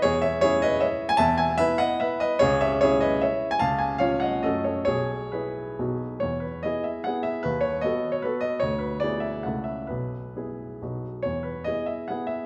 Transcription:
\new Staff \with { instrumentName = "Grand piano" } { \time 3/4 \key cis \dorian \tempo 4 = 146 << { <gis' cis''>8 <cis'' e''>8 <gis' cis''>8 <b' dis''>8 <cis'' e''>8. gis''16 | \key e \major <e'' a''>8 <e'' gis''>8 <b' e''>8 <dis'' fis''>8 <b' e''>8 <b' dis''>8 | <gis' cis''>8 <cis'' e''>8 <gis' cis''>8 <b' dis''>8 <cis'' e''>8. gis''16 | <eis'' a''>8 <eis'' gis''>8 <cis'' eis''>8 <dis'' fis''>8 <a' dis''>8 <a' cis''>8 |
<gis' cis''>4 <gis' b'>4. r8 | cis''8 b'8 dis''8 e''8 fis''8 e''8 | b'8 cis''8 dis''8. cis''16 b'8 dis''8 | cis''8 b'8 d''8 e''8 fis''8 e''8 |
b'2~ b'8 r8 | cis''8 b'8 dis''8 e''8 fis''8 e''8 | } \\ { e,4 <cis' e'>2 | e,4 <b e'>2 | cis,4 <cis' e'>2 | cis,4 <cis' eis'>4 <fis, a cis' fis'>4 |
b,,4 e'4 <b,, b dis' fis'>4 | e,4 <b e' gis'>4 <b e' gis'>4 | dis,4 <b fis' a'>4 <b fis' a'>4 | d,4 <b e' gis'>4 <cis, a e' a'>4 |
b,,4 <b e' gis'>4 <b,, b dis' fis'>4 | e,4 <b e' gis'>4 <b e' gis'>4 | } >> }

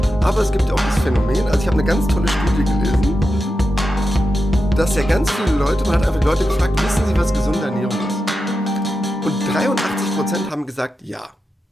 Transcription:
<<
  \new Staff \with { instrumentName = "Harp" } { \time 4/4 \key g \phrygian \tempo 4 = 160 <aes c' c''>8 c'8 g'8 c'8 aes8 c'8 c''8 aes8 | g8 bes8 d'8 bes8 g8 bes8 g''8 g8 | g8 bes8 d'8 bes8 g8 bes8 g''8 g8 | aes8 c'8 g'8 c'8 aes8 c'8 c''8 aes8 |
aes8 c'8 g'8 c'8 aes8 c'8 c''8 aes8 | g8 bes8 d'8 bes8 g8 bes8 g''8 g8 | g8 bes8 d'8 bes8 g8 bes8 g''8 g8 | }
  \new Staff \with { instrumentName = "808-style bass" } { \clef bass \time 4/4 \key g \phrygian g,,16 aes,,16 g,,4 g,,4 d,8 g,,4 | g,,8 g,,4 g,,4 g,,4~ g,,16 g,,16~ | g,,8 d,8 r8 g,,4. g,,4 | g,,8 g,,4 g,,8 r8 g,,4 d,16 g,,16~ |
g,,16 aes,,16 g,,4 g,,4 d,8 g,,4 | r1 | r1 | }
  \new DrumStaff \with { instrumentName = "Drums" } \drummode { \time 4/4 <hh bd>8 <hh hho bd>32 hh32 hh32 hh32 hh8 <hh bd>8 <hc hh>8 <hh bd>8 bd8 hh8 | <hh bd>8 bd8 hh8 <hh bd>8 <hc hh>8 <hh bd>8 hh8 hh16 bd16 | <hh bd>8 <hho bd>8 hh8 <hh bd>8 <hc hh>8 hh32 hh32 hh32 hh32 bd8 hh8 | <hh bd>8 bd8 hh16 ss16 <hh bd>8 <hc hh>8 <hh bd>8 hh8 hh16 bd16 |
<hh bd>8 <hh hho bd>32 hh32 hh32 hh32 <hh ss>16 ss16 <hh bd>8 <hc hh>8 <hh bd>8 bd8 hh8 | hh4 <hh ss>16 ss16 hh8 <hc hh>8 hh8 hh8 hh8 | hh8 hho8 hh16 ss16 hh8 <hc hh>8 hh32 hh32 hh32 hh32 r8 hh8 | }
>>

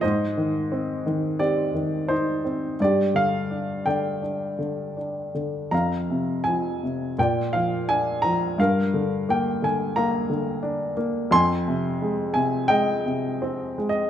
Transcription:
<<
  \new Staff \with { instrumentName = "Grand piano" } { \time 4/4 \key f \dorian \tempo 4 = 86 << { ees''2 d''4 c''4 | d''8 f''4 g''2 r8 | bes''4 aes''4 g''8 f''8 aes''8 bes''8 | f''4 g''8 aes''8 bes''4. r8 |
c'''4. aes''8 g''4~ \tuplet 3/2 { g''8. r16 ees''8 } | } \\ { c''2 g'2 | g'4. d''2 r8 | f''2 d''2 | bes'2 f''2 |
aes''2 ees''2 | } >> }
  \new Staff \with { instrumentName = "Grand piano" } { \clef bass \time 4/4 \key f \dorian aes,8 ees8 c'8 ees8 c'8 ees8 ees'8 c'8 | g,8 d8 d'8 d8 d'8 d8 d'8 d8 | f,8 c8 f8 c8 bes,8 f8 d'8 f8 | g,8 d8 bes8 d8 bes8 d8 d'8 bes8 |
f,8 c8 aes8 c8 aes8 c8 c'8 aes8 | }
>>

